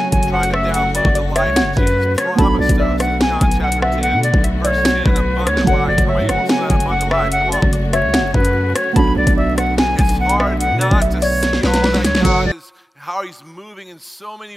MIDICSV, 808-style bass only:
0, 0, Header, 1, 2, 480
1, 0, Start_track
1, 0, Tempo, 410959
1, 867, Time_signature, 4, 2, 24, 8
1, 14621, End_track
2, 0, Start_track
2, 0, Title_t, "808-style bass"
2, 0, Program_c, 0, 38
2, 146, Note_on_c, 0, 30, 99
2, 1183, Note_off_c, 0, 30, 0
2, 1226, Note_on_c, 0, 30, 113
2, 1706, Note_on_c, 0, 37, 101
2, 1723, Note_off_c, 0, 30, 0
2, 1887, Note_on_c, 0, 30, 104
2, 1904, Note_off_c, 0, 37, 0
2, 2057, Note_off_c, 0, 30, 0
2, 2065, Note_on_c, 0, 42, 105
2, 2527, Note_off_c, 0, 42, 0
2, 2786, Note_on_c, 0, 35, 118
2, 3016, Note_off_c, 0, 35, 0
2, 3025, Note_on_c, 0, 35, 105
2, 3141, Note_off_c, 0, 35, 0
2, 3146, Note_on_c, 0, 35, 104
2, 3952, Note_off_c, 0, 35, 0
2, 3985, Note_on_c, 0, 35, 102
2, 4824, Note_on_c, 0, 47, 103
2, 4842, Note_off_c, 0, 35, 0
2, 5053, Note_off_c, 0, 47, 0
2, 5066, Note_on_c, 0, 35, 105
2, 5872, Note_off_c, 0, 35, 0
2, 5906, Note_on_c, 0, 35, 106
2, 6386, Note_on_c, 0, 38, 99
2, 6403, Note_off_c, 0, 35, 0
2, 6505, Note_on_c, 0, 35, 101
2, 6523, Note_off_c, 0, 38, 0
2, 6620, Note_off_c, 0, 35, 0
2, 6625, Note_on_c, 0, 30, 114
2, 6856, Note_off_c, 0, 30, 0
2, 6865, Note_on_c, 0, 30, 106
2, 6981, Note_off_c, 0, 30, 0
2, 6986, Note_on_c, 0, 30, 110
2, 7226, Note_on_c, 0, 45, 102
2, 7244, Note_off_c, 0, 30, 0
2, 7346, Note_on_c, 0, 30, 102
2, 7364, Note_off_c, 0, 45, 0
2, 7460, Note_off_c, 0, 30, 0
2, 7825, Note_on_c, 0, 30, 104
2, 8863, Note_off_c, 0, 30, 0
2, 8906, Note_on_c, 0, 30, 112
2, 9385, Note_on_c, 0, 37, 97
2, 9403, Note_off_c, 0, 30, 0
2, 9565, Note_on_c, 0, 30, 99
2, 9582, Note_off_c, 0, 37, 0
2, 9736, Note_off_c, 0, 30, 0
2, 9746, Note_on_c, 0, 42, 105
2, 10207, Note_off_c, 0, 42, 0
2, 10466, Note_on_c, 0, 35, 115
2, 10696, Note_off_c, 0, 35, 0
2, 10707, Note_on_c, 0, 35, 104
2, 10822, Note_off_c, 0, 35, 0
2, 10827, Note_on_c, 0, 35, 107
2, 11633, Note_off_c, 0, 35, 0
2, 11666, Note_on_c, 0, 35, 106
2, 12507, Note_on_c, 0, 47, 100
2, 12524, Note_off_c, 0, 35, 0
2, 12734, Note_off_c, 0, 47, 0
2, 12747, Note_on_c, 0, 35, 105
2, 13553, Note_off_c, 0, 35, 0
2, 13587, Note_on_c, 0, 35, 103
2, 14067, Note_on_c, 0, 38, 100
2, 14085, Note_off_c, 0, 35, 0
2, 14188, Note_on_c, 0, 35, 98
2, 14205, Note_off_c, 0, 38, 0
2, 14301, Note_off_c, 0, 35, 0
2, 14308, Note_on_c, 0, 30, 110
2, 14537, Note_off_c, 0, 30, 0
2, 14548, Note_on_c, 0, 30, 104
2, 14621, Note_off_c, 0, 30, 0
2, 14621, End_track
0, 0, End_of_file